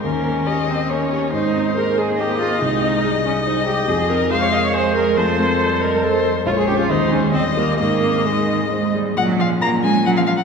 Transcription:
<<
  \new Staff \with { instrumentName = "Violin" } { \time 3/4 \key aes \major \tempo 4 = 139 bes'4 ees''4 des''4 | c''2 ees''4~ | ees''2.~ | ees''4 f''4 aes'4 |
a'2 c''4 | des''4 c''4 ees''4 | ees''2~ ees''8 r8 | \key bes \minor ges''8 f''8 bes''8 aes''8 ges''16 f''16 f''16 ges''16 | }
  \new Staff \with { instrumentName = "Grand piano" } { \time 3/4 \key aes \major ees,8 bes8 g'8 ees''8 bes'8 g'8 | aes,8 c'8 aes'8 ees''8 c''8 aes'8 | c,8 c'8 aes'8 ees''8 c''8 aes'8 | f,8 c'8 aes'8 ees''8 c''8 aes'8 |
f,8 c'8 a'8 ees''8 c''8 a'8 | bes,,8 <des' aes'>8 ees,8 <ees' aes'>8 ees,8 <ees' g'>8 | aes,8 c'8 aes'8 ees''8 c''8 aes'8 | \key bes \minor bes,8 f8 bes8 des'8 f'8 des'8 | }
  \new Staff \with { instrumentName = "Viola" } { \time 3/4 \key aes \major des'4. c'8 des'4 | ees'4 bes'8 aes'8 g'8 f'8 | ees'4. des'8 ees'8 g'8 | aes'8 bes'8 c''16 des''16 ees''16 des''16 c''8 bes'8 |
c''4. bes'8 a'8 r8 | f'16 aes'16 g'16 f'16 ees'8 des'8 c'8 bes8 | bes4 aes4 r4 | \key bes \minor des'2. | }
  \new Staff \with { instrumentName = "Cello" } { \clef bass \time 3/4 \key aes \major bes4 bes2 | aes4 bes2 | aes4 g2 | f4 aes2 |
a8 a8 g4 f4 | aes4 aes4 g4 | ees4 ees4 aes8 g8 | \key bes \minor ges8 f8 bes8 aes8 ges16 f16 f16 ges16 | }
>>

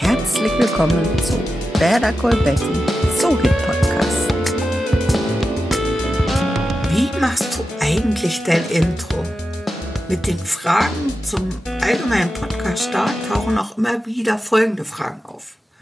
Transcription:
<<
  \new Staff \with { instrumentName = "FM electric piano" } { \time 4/4 \key e \mixolydian \tempo 4 = 106 <b e' fis' gis' b'>8 <b e' fis' gis' b'>8 r8 <b e' fis' gis' d''>4~ <b e' fis' gis' d''>16 r4 r16 | <b d' fis' a' b'>8 <b d' fis' a' b'>8 r8 <b d' fis' a' b'>4~ <b d' fis' a' b'>16 r8. <a c' f' a' c''>8~ | <a c' f' a' c''>8 <a c' f' a'>8 r8 <a c' f' a' d''>8 <b c' e' a' b'>4. r8 | r1 |
r1 | r1 | }
  \new Staff \with { instrumentName = "FM electric piano" } { \clef bass \time 4/4 \key e \mixolydian e4. r2 r8 | d4. r2 r8 | r2 a,4. r8 | r1 |
r1 | r1 | }
  \new Staff \with { instrumentName = "Analog polysynth" } { \time 4/4 \key e \mixolydian <fis fis'>8 r16 <gis gis'>16 <b b'>16 r16 <gis gis'>8 r16 <fis fis'>16 <e e'>16 r4 r16 | r1 | r1 | r1 |
r1 | r1 | }
  \new Staff \with { instrumentName = "Alto saxophone" } { \time 4/4 \key e \mixolydian d''8 d''4 b'4 r4. | a'8 a'4. cis''4 b'8 a'8 | c''8 b'4 r8 a'4 cis'4 | cis'8 cis'8 b8 a8 b4 gis8 fis8 |
gis4 e4. r4. | r8 b4 a8 a8 b4 a8 | }
  \new Staff \with { instrumentName = "Distorted electric guitar" } { \clef bass \time 4/4 \key e \mixolydian <e, b, e>8 <b, e>8 <e, b, e>4 <e, b, e>2 | <d a d'>4 <d a d'>4 <d a d'>4. <f, c f>8~ | <f, c f>4 <f, c f>4 <a, e a>2 | r1 |
r1 | r1 | }
  \new Staff \with { instrumentName = "Analog synth bass" } { \clef bass \time 4/4 \key e \mixolydian e,,8 r16 e,,16 r16 fis,,16 r16 gis,,16 fis,,8 e,,8 r8 cis,8 | d,8 r16 d,16 r16 e,16 r16 d,16 d,8 e,8 d,8 f,8 | f,8 r16 f,16 r16 a,16 r16 f,16 a,,8 b,,8 a,,16 r16 dis,,8 | e,8 e,8 r16 d,16 r16 cis,16 d,8 r4 dis,8 |
e,8 e,8 r16 cis,16 r16 e,16 fis,8 r8 e,8 gis,,8 | a,,8 a,,8 r16 b,,16 r16 a,,16 b,,8 r4 cis,8 | }
  \new DrumStaff \with { instrumentName = "Drums" } \drummode { \time 4/4 <hh bd>16 hh16 hh16 hh16 <sn tamb>16 hh16 <hh bd>16 hh16 <hh bd>16 hh16 hh16 hh16 <sn tamb>16 hh16 hh16 hh16 | <hh bd>16 hh16 hh16 hh16 <sn tamb>16 hh16 hh16 hh16 <hh bd>16 hh16 hh16 hh16 <sn tamb>16 hh16 <hh bd>16 hh16 | hh16 hh16 hh16 hh16 <sn tamb>16 hh16 <hh bd>16 hh16 <hh bd>16 hh16 hh16 hh16 sn16 tommh16 toml16 tomfh16 | <hh bd>16 hh16 hh16 hh16 sn16 hh16 hh16 hh16 <hh bd>16 hh16 hh16 hh16 sn16 hh16 <hh bd>16 hh16 |
<hh bd>16 hh16 hh16 hh16 sn16 hh16 <hh bd>16 hh16 <hh bd>16 hh16 hh16 hh16 sn16 hh16 hh16 hh16 | <hh bd>16 hh16 hh16 hh16 sn16 hh16 hh16 hh16 <hh bd>16 hh16 hh16 hh16 sn16 hh16 <hh bd>16 hh16 | }
>>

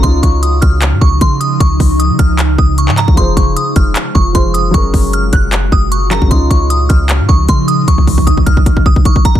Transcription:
<<
  \new Staff \with { instrumentName = "Synth bell" } { \time 4/4 \key des \major \tempo 4 = 153 c'''8 des'''8 ees'''8 f'''8 r8 des'''8 c'''8 ees'''8 | des'''4 ees'''8 f'''8 r8 ees'''8 des'''8 bes''8 | c'''8 des'''8 ees'''8 f'''8 r8 des'''8 c'''8 ees'''8 | des'''4 f'''8 ges'''8 r8 ees'''8 des'''8 bes''8 |
c'''8 des'''8 ees'''8 f'''8 r8 des'''8 c'''8 ees'''8 | des'''4 ees'''8 f'''8 r8 ees'''8 des'''8 bes''8 | }
  \new Staff \with { instrumentName = "Grand piano" } { \time 4/4 \key des \major <des des' ees' f'>1~ | <des des' ees' f'>1 | <f f' aes' c''>2. <f f' aes' c''>4 | <ges des' aes' bes'>2.~ <ges des' aes' bes'>8 <ges des' aes' bes'>8 |
<des des' ees' f'>1~ | <des des' ees' f'>1 | }
  \new Staff \with { instrumentName = "Ambient pad" } { \clef bass \time 4/4 \key des \major << { <des ees'>1~ | <des ees'>1 | <c f'>1 | <bes, ges'>1 |
<des ees'>1~ | <des ees'>1 | } \\ { f1~ | f1 | aes1~ | aes1 |
f1~ | f1 | } >> }
  \new Staff \with { instrumentName = "808-style bass" } { \clef bass \time 4/4 \key des \major des,8 des,4 des,8. aes,16 des,8 des4 | des,8 des,8. des16 des,4 des,8. aes,8 des,16 | f,,8 f,,8 r8 f,,8 r8 f,,8 f,,4 | ges,,8 ges,,4 ges,,4 ges,,4~ ges,,16 ges,,16 |
des,8 des,4 des,8. aes,16 des,8 des4 | des,2. r4 | }
  \new DrumStaff \with { instrumentName = "Drums" } \drummode { \time 4/4 <hh bd>8 <hh bd>8 hh8 <hh bd>8 <hc hh>8 bd8 <hh bd>8 hh8 | <hh bd>8 <hho bd>8 hh8 <hh bd>8 <hc hh>8 bd8 hh16 hc16 <hc hh>16 bd16 | <hh bd>8 <hh bd>8 hh8 <hh bd>8 <hc hh>8 bd8 <hh bd>8 hh8 | <hh bd>8 <hho bd>8 hh8 <hh bd>8 <hc hh>8 bd8 hh8 <hc hh>16 bd16 |
<hh bd>8 <hh bd>8 hh8 <hh bd>8 <hc hh>8 bd8 <hh bd>8 hh8 | <hh bd>16 bd16 <hho bd>16 bd16 <hh bd>16 bd16 <hh bd>16 bd16 <hh bd>16 bd16 bd16 bd16 <hh bd>16 bd16 <hh bd>16 bd16 | }
>>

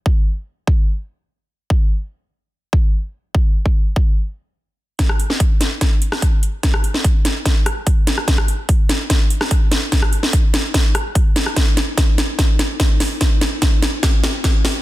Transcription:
\new DrumStaff \with { instrumentName = "Drums" } \drummode { \time 4/4 \tempo 4 = 146 bd4 r8 bd8 r4 r4 | bd4 r4 r8 bd8 r4 | bd8. bd16 r8 bd8 r4 r4 | <hh bd sn>16 ss16 hh16 sn16 <hh bd>8 <hh sn>8 <hh bd sn>8 hh16 <ss sn>16 <hh bd>8 hh8 |
<hh bd sn>16 ss16 hh16 sn16 <hh bd>8 <hh sn>8 <hh bd sn>8 <hh ss>8 <hh bd>8 <hh sn>16 ss16 | <hh bd sn>16 ss16 hh8 <hh bd>8 <hh sn>8 <hh bd sn>8 hh16 <ss sn>16 <hh bd>8 <hh sn>8 | <hh bd sn>16 ss16 hh16 sn16 <hh bd>8 <hh sn>8 <hh bd sn>8 <hh ss>8 <hh bd>8 <hh sn>16 ss16 | <hh bd sn>8 <hh sn>8 <hh bd sn>8 <hh sn>8 <hh bd sn>8 <hh sn>8 <hh bd sn>8 <hho sn>8 |
<hh bd sn>8 <hh sn>8 <hh bd sn>8 <hh sn>8 <hh bd sn>8 <hh sn>8 <hh bd sn>8 <hho sn>8 | }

